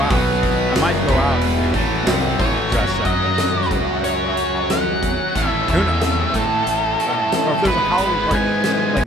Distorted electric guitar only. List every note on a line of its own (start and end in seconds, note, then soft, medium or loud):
0.10 0.75 B2 medium
0.10 0.75 F#3 medium
0.10 0.75 B3 loud
0.76 1.07 F#2 loud
0.76 1.08 C#3 medium
0.76 1.08 F#3 medium
1.08 1.73 E2 medium
1.08 1.73 B2 medium
1.08 1.73 E3 medium
1.74 2.06 A2 medium
1.74 2.06 E3 medium
1.74 2.06 A3 loud
2.08 2.39 C3 medium
2.08 2.39 G3 medium
2.08 2.39 C4 medium
2.40 2.71 A2 medium
2.40 2.72 E3 medium
2.40 2.72 A3 medium
2.73 5.33 F#3 medium
2.73 5.34 C#4 medium
2.73 5.34 F#4 medium
2.73 5.35 A#4 medium
5.35 7.63 A2 medium
5.35 7.64 A3 medium
5.35 7.64 C#4 medium
5.35 7.65 E4 loud
5.35 7.65 A4 medium
7.64 9.04 G#3 medium
7.64 9.04 B3 medium
7.64 9.04 E4 medium
7.64 9.04 B4 medium